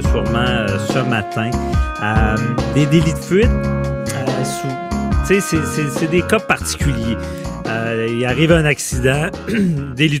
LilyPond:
<<
  \new Staff \with { instrumentName = "Tenor saxophone" } { \time 4/4 \key des \mixolydian \tempo 4 = 71 des'4 f'4 ees'4 des'8. r16 | des'4 f'4 ees'4 des'8. r16 | des'4 ees'4 f'8 des'4 r8 | }
  \new Staff \with { instrumentName = "Tine electric piano" } { \time 4/4 \key des \mixolydian <des aes ces' f'>4 <des aes ces' aes'>16 r8 <des aes ces' f'>16 r8 <des aes ces' bes'>4. | <des aes ces' f'>4 <des aes ces' aes'>16 r8 <des aes ces' f'>16 r8 <des aes ces' bes'>4 r8 | <ees ges des' f'>4 <ees ges des' ges'>16 r8 <ees ges des' f'>16 r8 <ees ges des' aes'>4. | }
  \new Staff \with { instrumentName = "Slap bass" } { \clef bass \time 4/4 \key des \mixolydian des,16 des,16 r16 aes,16 r8. des,16 r8 des,16 des16 des,16 r16 des,16 r16 | des,16 des,16 r16 aes,16 r8. des,16 des,16 r16 f,16 r8 f,16 r16 ees,16 | ees,16 ees,16 r16 bes,,16 r8. ees,16 r8 ees,16 bes,,16 ees,16 r16 ees,16 r16 | }
  \new DrumStaff \with { instrumentName = "Drums" } \drummode { \time 4/4 <hh bd tamb>16 <hh tamb>16 hh16 <hh tamb>16 <hh sn tamb>16 tamb16 hh16 <hh tamb>16 <hh bd tamb>16 <hh tamb>16 <hh bd>16 <hh tamb>16 <hh sn tamb>16 <sn tamb>16 hh16 <hh tamb>16 | <hh bd tamb>16 <hh tamb>16 hh16 <hh tamb>16 <hh sn tamb>16 tamb16 hh16 <hh tamb>16 <hh bd tamb>16 <hh tamb>16 hh16 <hh tamb>16 <hh sn tamb>16 tamb16 hh16 <hh tamb>16 | <hh bd tamb>16 <hh tamb>16 hh16 <hh tamb>16 <hh sn tamb>16 tamb16 hh16 <hh tamb>16 <hh bd tamb>16 <hh tamb>16 <hh bd>16 <hh tamb>16 <hh sn tamb>16 <sn tamb>16 hh16 <hh tamb>16 | }
>>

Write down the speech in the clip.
sûrement euh, ce matin. Euh, des délits de fuite, euh, sous, c'est, des cas particuliers. Euh, il arrive un accident, délit